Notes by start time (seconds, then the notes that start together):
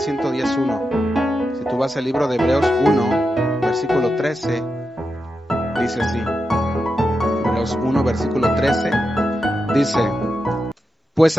Already playing: G#4
0.18 E4 B4 E5 G#5
0.44 C#4
0.68 B4 E5 G#5
0.80 B3
0.91 E2 A3
1.16 C#4 B4 D#5 A5
1.40 B3
1.66 B4 D#5 A5
2.14 B4 D#5 A5
2.39 E2 E4
2.62 F#4 B4 E5 G#5
2.86 G#2 G#4
3.11 E4 B4 E5 G#5
3.37 B2 D#4
3.62 F#4 B4 F#5 A5
3.89 E3 F#4 E5 G#5
4.43 B2 E4
4.97 E2
5.50 E1 E2 E5 E6
5.76 B3 E4 G#4 F#5 F#6
6.00 E1 E2 G#5 G#6
6.26 B3 E4 G#4 E5 E6
6.50 E1 E2 C#5 G#5 C#6
6.74 B3 E4 G#4
6.86 B5
6.98 E1 E2 A4 A5
7.20 A3 D#4 F#4 C#5 C#6
7.44 E1 E2 B4 F#5 B5
7.69 A3 D#4 F#4
7.94 E1 E2
8.20 A3 D#4 F#4
8.43 E1 E2 E5 E6
8.67 G#3 B3 E4 F#5 F#6
8.92 E1 E2 G#5 G#6
9.17 G#3 B3 E4 E5 E6
9.43 G#1 G#2 F#5 F#6
9.69 G#3 B3 E4 E5 E6
9.94 B1 B2 C#5 G#5 C#6
10.21 G#3 B3 E4
10.45 B1 B2 B4 G#5 B5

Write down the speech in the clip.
111. Si tú vas al libro de Hebreos 1, versículo 13, dice así. Hebreos 1, versículo 13, dice, pues